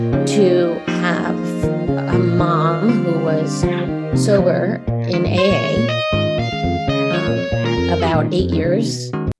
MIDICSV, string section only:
0, 0, Header, 1, 2, 480
1, 0, Start_track
1, 0, Tempo, 499584
1, 849, Time_signature, 4, 2, 24, 8
1, 8952, End_track
2, 0, Start_track
2, 0, Title_t, "String section"
2, 0, Program_c, 0, 48
2, 0, Note_on_c, 0, 65, 73
2, 0, Note_on_c, 0, 73, 64
2, 0, Note_on_c, 0, 75, 71
2, 0, Note_on_c, 0, 79, 79
2, 826, Note_off_c, 0, 65, 0
2, 830, Note_on_c, 0, 77, 90
2, 836, Note_on_c, 0, 72, 67
2, 838, Note_on_c, 0, 65, 77
2, 840, Note_off_c, 0, 73, 0
2, 840, Note_off_c, 0, 79, 0
2, 1782, Note_off_c, 0, 75, 0
2, 1788, Note_off_c, 0, 65, 0
2, 1792, Note_off_c, 0, 72, 0
2, 1794, Note_on_c, 0, 75, 68
2, 1800, Note_on_c, 0, 65, 68
2, 1804, Note_on_c, 0, 73, 62
2, 2751, Note_off_c, 0, 75, 0
2, 2754, Note_off_c, 0, 65, 0
2, 2756, Note_off_c, 0, 73, 0
2, 2756, Note_on_c, 0, 74, 60
2, 2757, Note_on_c, 0, 67, 81
2, 2758, Note_on_c, 0, 72, 68
2, 3713, Note_off_c, 0, 74, 0
2, 3714, Note_off_c, 0, 72, 0
2, 3732, Note_on_c, 0, 75, 66
2, 3733, Note_on_c, 0, 72, 60
2, 4642, Note_off_c, 0, 77, 0
2, 4665, Note_off_c, 0, 67, 0
2, 4682, Note_off_c, 0, 75, 0
2, 4683, Note_off_c, 0, 72, 0
2, 8952, End_track
0, 0, End_of_file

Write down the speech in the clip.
to have a mom who was sober in AA um, about eight years